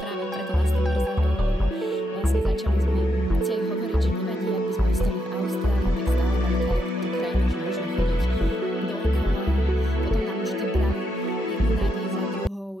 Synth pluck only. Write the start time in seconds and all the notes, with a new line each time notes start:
0.11 F#4
0.22 B4
0.32 G5
0.64 F#4
0.75 B4
0.86 G5
0.96 B4
1.07 G5
1.17 F#4
1.39 D5
1.71 E4
1.81 A4
1.92 A4
2.24 E4
2.34 A4
2.45 A4
2.77 E4
2.88 A4
2.98 A4
3.30 E4
3.41 A4
3.51 A4
3.83 E4
3.94 A4
4.05 A4
4.37 E4
4.47 A4
4.58 A4
4.90 E4
5.00 B4
5.11 B4
5.43 E4
5.53 B4
5.64 B4
5.96 E4
6.07 B4
6.17 B4
6.49 E4
6.60 B4
6.71 B4
7.02 E4
7.13 B4
7.24 B4
7.56 E4
7.66 B4
7.77 D5
7.98 B4
8.09 B4
8.30 E5
8.41 E4
8.52 A4
8.62 F#4
8.94 E4
9.05 A4
9.15 F#4
9.47 E4
9.58 A4
9.68 F#4
10.00 E4
10.11 A4
10.22 F#4
10.53 E4
10.64 A4
10.75 F#4
11.07 E4
11.17 A4
11.28 F#4
11.60 E4
11.71 A4
11.81 G4
12.13 F#4
12.24 B4
12.34 G4